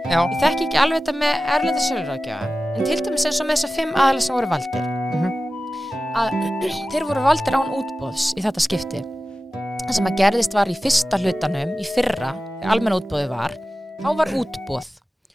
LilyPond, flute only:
\new Staff \with { instrumentName = "Flute" } { \time 6/8 \key e \minor \tempo 4. = 50 g''4~ g''16 r16 fis''4 e''8 | d''4. e''4 fis''8~ | fis''4 b''8 a''4 g''16 b''16 | a''4. r4. |
fis''4 e''8 dis''4. | e''4 d''8 e''4 fis''8 | }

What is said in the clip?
Ég þekki ekki alveg þetta með erlenda sölurrákjafa en til dæmis eins og með þessa fimm aðalega sem voru valdir. Mhm. að þeir voru valdir án útbóðs í þetta skipti. Það sem að gerðist var í fyrsta hlutanum í fyrra, þegar almenna útbóði var þá var útbóð